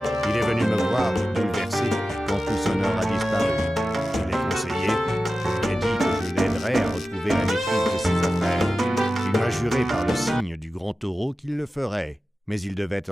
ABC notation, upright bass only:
X:1
M:4/4
L:1/8
Q:1/4=162
K:Gm
V:1 name="Upright bass" clef=bass
D,,3 ^F,,2 F,, G,,2- | G,,3 D,,3 A,,,2- | A,,,3 =E,,3 D,,2- | D,,3 A,,,3 G,,,2 |
G,,, z G,,, z G,,, z2 G,,, | z3 F,,3 G,,2- | G,,3 D,,3 C,,2 |]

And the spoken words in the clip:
Il est venu me voir, bouleversé, quand tout son or a disparu. Je l'ai conseillé, je lui ai dit que je l'aiderais à retrouver la maîtrise de ses affaires. Il m'a juré par le signe du grand taureau qu'il le ferait, mais il devait